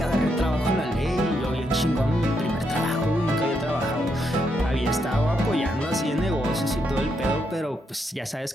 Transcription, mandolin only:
0.13 0.23 B3 medium
0.13 0.23 F#4 medium
0.13 0.23 E5 medium
0.13 0.23 G#5 loud
0.65 0.75 B3 medium
0.65 0.75 F#4 medium
0.65 0.75 E5 medium
0.65 0.76 G#5 medium
1.17 1.27 B3 medium
1.17 1.28 F#4 medium
1.17 1.28 E5 medium
1.17 1.28 G#5 medium
1.70 1.80 B3 medium
1.70 1.80 F#4 loud
1.70 1.80 E5 loud
1.70 1.81 G#5 loud
2.23 2.33 A3 medium
2.23 2.33 E4 medium
2.23 2.33 C#5 medium
2.23 2.33 A5 medium
2.75 2.85 A3 medium
2.75 2.85 E4 medium
2.75 2.85 C#5 loud
2.75 2.86 A5 loud
3.28 3.38 A3 medium
3.28 3.38 E4 medium
3.28 3.38 C#5 medium
3.28 3.38 A5 medium
3.80 3.90 A3 medium
3.80 3.90 E4 medium
3.80 3.91 C#5 loud
3.80 3.91 A5 medium
4.33 4.43 B3 medium
4.33 4.43 F#4 medium
4.33 4.43 E5 loud
4.33 4.44 G#5 loud
4.86 4.95 B3 loud
4.86 4.96 F#4 medium
4.86 4.96 E5 loud
4.86 4.96 G#5 loud
5.39 5.48 A3 medium
5.39 5.48 E4 medium
5.39 5.49 C#5 medium
5.39 5.49 A5 medium
5.91 6.01 A3 medium
5.91 6.01 E4 medium
5.91 6.02 C#5 medium
5.91 6.02 A5 loud
6.44 6.54 A3 medium
6.44 6.54 E4 medium
6.44 6.54 C#5 medium
6.44 6.54 A5 medium
6.96 7.06 A3 medium
6.96 7.06 E4 medium
6.96 7.07 C#5 loud
6.96 7.07 A5 medium
7.22 7.34 A3 medium
7.22 7.34 E4 medium
7.22 7.35 C#5 medium
7.22 7.35 A5 loud

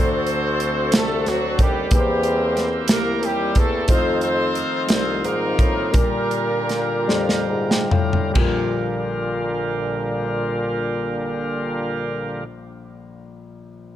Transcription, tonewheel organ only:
0.00 1.87 D3 medium
0.00 1.87 A3 medium
0.00 1.88 C4 soft
0.00 1.88 F#5 medium
1.92 3.85 A#3 medium
1.92 3.85 C4 medium
1.92 3.85 E4 medium
1.92 3.85 G4 medium
3.91 5.92 D#3 medium
3.91 5.91 F3 soft
3.91 5.91 C4 medium
3.91 5.91 F4 medium
5.93 6.01 C#3 soft
5.93 8.32 G3 medium
5.93 8.32 F4 medium
5.93 8.32 A#4 medium
6.00 8.34 D3 medium
8.34 12.45 D3 medium
8.34 12.43 G3 medium
8.34 12.44 A#3 medium
8.34 12.44 F4 medium

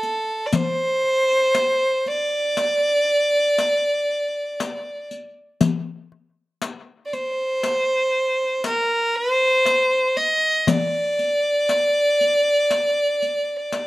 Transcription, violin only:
0.00 0.48 A4 medium
0.46 0.56 D5 medium
0.55 2.09 C5 loud
2.08 5.11 D5 loud
7.06 7.15 D5 medium
7.13 8.66 C5 medium
8.67 9.17 A#4 medium
9.15 10.19 C5 loud
10.17 10.70 D#5 loud
10.68 13.87 D5 loud

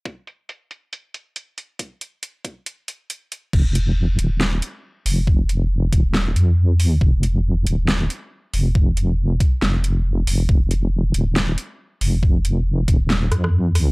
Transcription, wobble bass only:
3.53 4.17 F1 medium
4.19 4.61 D#1 loud
5.06 5.91 F1 medium
5.93 6.35 D#1 medium
6.36 6.81 F2 medium
6.81 7.00 E2 medium
7.01 7.65 F1 loud
7.66 8.08 D#1 loud
8.54 9.39 F1 loud
9.62 10.26 F1 medium
10.27 10.48 F1 medium
10.49 11.13 F1 medium
11.14 11.56 D#1 medium
12.01 12.87 F1 loud
12.88 13.30 D#1 medium
13.32 13.91 F2 medium

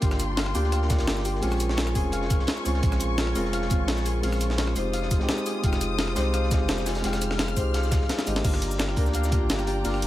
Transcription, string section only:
0.00 1.39 F4 medium
0.00 4.72 A#4 medium
0.00 1.39 G5 medium
0.00 1.41 C6 loud
1.43 8.40 F4 medium
1.43 4.73 G#5 medium
1.43 4.73 C#6 medium
4.76 8.41 C5 medium
4.76 6.84 D#6 loud
6.87 8.43 F6 medium
8.44 10.07 F4 medium
8.44 10.07 D5 medium
8.44 10.07 G5 medium
8.44 10.07 A#5 medium

